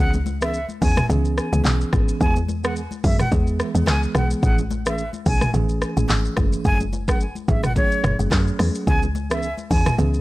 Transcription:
0.00 log drum bass C#2, tine electric piano E3 B3 C#4 G#4, flute F#5
0.13 high conga, shaker
0.26 high conga, shaker
0.41 tine electric piano E3 B3 C#4 G#4, flute E5, cross-stick, shaker
0.54 shaker
0.69 high conga, shaker
0.81 log drum bass E2, tine electric piano E3 B3 C#4 G#4, flute G#5, kick, open hi-hat, low conga, shaker
0.96 cross-stick, mid tom, high conga, shaker
1.09 log drum bass C#2, tine electric piano E3 B3 C#4 G#4, low conga, shaker
1.25 shaker
1.38 cross-stick, shaker
1.52 log drum bass C#2, tine electric piano E3 B3 C#4 G#4, high conga, shaker
1.64 log drum bass B1, clap, low conga, shaker
1.81 shaker
1.93 log drum bass G#1, tine electric piano E3 B3 C#4 G#4, kick, cross-stick, high conga, shaker
2.08 shaker
2.21 log drum bass E2, tine electric piano E3 G#3 B3 G#4, flute G#5, kick, shaker
2.36 high conga, shaker
2.48 high conga, shaker
2.64 tine electric piano E3 G#3 B3 G#4, flute F#5, cross-stick, shaker
2.76 shaker
2.91 high conga, shaker
3.04 log drum bass F#2, tine electric piano E3 G#3 B3 G#4, flute E5, kick, open hi-hat, low conga, shaker
3.19 flute F#5, cross-stick, mid tom, high conga, shaker
3.32 log drum bass E2, tine electric piano E3 G#3 B3 G#4, kick, low conga, shaker
3.47 shaker
3.60 cross-stick, shaker
3.75 log drum bass E2, tine electric piano E3 G#3 B3 G#4, high conga, shaker
3.86 log drum bass C#2, flute G#5, cross-stick, clap, low conga, shaker
4.03 shaker
4.15 log drum bass B1, tine electric piano E3 G#3 B3 G#4, flute F#5, cross-stick, high conga, shaker
4.31 shaker
4.43 log drum bass A1, tine electric piano E3 A3 C#4 G#4, flute F#5, kick, shaker
4.58 high conga, shaker
4.71 high conga, shaker
4.86 tine electric piano E3 A3 C#4 G#4, flute E5, cross-stick, shaker
4.98 shaker
5.13 high conga, shaker
5.26 log drum bass B1, tine electric piano E3 A3 C#4 G#4, flute G#5, kick, open hi-hat, low conga, shaker
5.41 cross-stick, mid tom, high conga, shaker
5.54 log drum bass A1, tine electric piano E3 A3 C#4 G#4, low conga, shaker
5.69 shaker
5.82 cross-stick, shaker
5.97 log drum bass A1, tine electric piano E3 A3 C#4 G#4, high conga, shaker
6.08 log drum bass G#1, clap, low conga, shaker
6.25 shaker
6.37 log drum bass F#1, tine electric piano E3 A3 C#4 G#4, kick, cross-stick, high conga, shaker
6.53 shaker
6.65 log drum bass F#1, tine electric piano F#3 A3 C#4 G#4, flute G#5, kick, shaker
6.80 high conga, shaker
6.93 high conga, shaker
7.08 tine electric piano F#3 A3 C#4 G#4, flute F#5, kick, cross-stick, shaker
7.20 shaker
7.35 high conga, shaker
7.48 log drum bass G#1, tine electric piano F#3 A3 C#4 G#4, flute E5, kick, low conga, shaker
7.63 flute F#5, cross-stick, mid tom, high conga, shaker
7.76 tine electric piano F#3 A3 C#4 G#4, flute C#5, kick, low conga, shaker
7.91 shaker
8.04 log drum bass F#1, cross-stick, mid tom, shaker
8.19 log drum bass F#1, tine electric piano F#3 A3 C#4 G#4, high conga, shaker
8.30 log drum bass F#2, kick, cross-stick, clap, low conga, shaker
8.47 shaker
8.59 log drum bass E2, tine electric piano F#3 A3 C#4 G#4, cross-stick, open hi-hat, high conga, shaker
8.75 shaker
8.87 log drum bass C#2, tine electric piano E3 B3 C#4 G#4, flute G#5, kick, shaker
9.03 high conga, shaker
9.15 high conga, shaker
9.30 tine electric piano E3 B3 C#4 G#4, flute E5, cross-stick, shaker
9.43 shaker
9.57 high conga, shaker
9.71 log drum bass E2, tine electric piano E3 B3 C#4 G#4, flute G#5, kick, open hi-hat, low conga, shaker
9.85 cross-stick, mid tom, high conga, shaker
9.98 log drum bass C#2, tine electric piano E3 B3 C#4 G#4, low conga, shaker
10.14 shaker

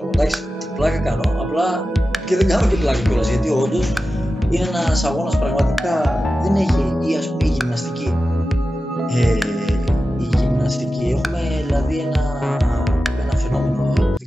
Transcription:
Already playing: tine electric piano F#3 E4 G#4 A4 B4, ambient pad F#3 A3 E4 B4 G#5
0.14 analog synth bass E1, kick
0.34 finger snap
0.79 analog synth bass F#1
1.24 kick
1.96 kick
2.15 finger snap
2.41 kick
2.60 analog synth bass A#1, kick
3.03 analog synth bass B1, tine electric piano B2 A3 D#4, ambient pad F#3 B3 D#4, kick
3.09 tine electric piano G#3 B4
3.17 tine electric piano C#5
3.77 analog synth bass A1
3.96 analog synth bass G#1, finger snap
4.42 analog synth bass A1, kick
4.88 kick
5.33 analog synth bass B1, tine electric piano D#5, kick
5.59 analog synth bass B1, tine electric piano E5, kick
5.78 tine electric piano F#5, finger snap
6.05 analog synth bass G#1, tine electric piano G#5, kick
6.24 analog synth bass D#2, tine electric piano A5
6.67 analog synth bass E2, tine electric piano E3 B3, ambient pad E3 C#4 G#4, kick
6.72 tine electric piano G4 C#5
6.78 tine electric piano G#4
7.41 analog synth bass D#2, kick
7.61 finger snap
8.06 analog synth bass E2
8.51 kick
8.96 tine electric piano E3 B3 G#4 E5
9.23 kick
9.42 finger snap
9.69 kick
9.88 analog synth bass C2, kick
10.30 analog synth bass C#2, tine electric piano C#3 B3, ambient pad C#3 B3 E4 D#5, kick
10.35 tine electric piano E4 D#5
11.05 analog synth bass B1
11.24 analog synth bass B1, finger snap
11.70 analog synth bass C#2, kick
12.15 kick
12.42 analog synth bass C#3
12.61 analog synth bass C#2, kick
12.87 analog synth bass D#2, kick
13.06 analog synth bass B1, finger snap
13.32 kick
13.51 analog synth bass C#2, tine electric piano C#3 B3 E4 D#5
13.78 analog synth bass C#2
13.94 analog synth bass F#1, tine electric piano F#3 E4 G#4, kick
14.00 tine electric piano A4 B4

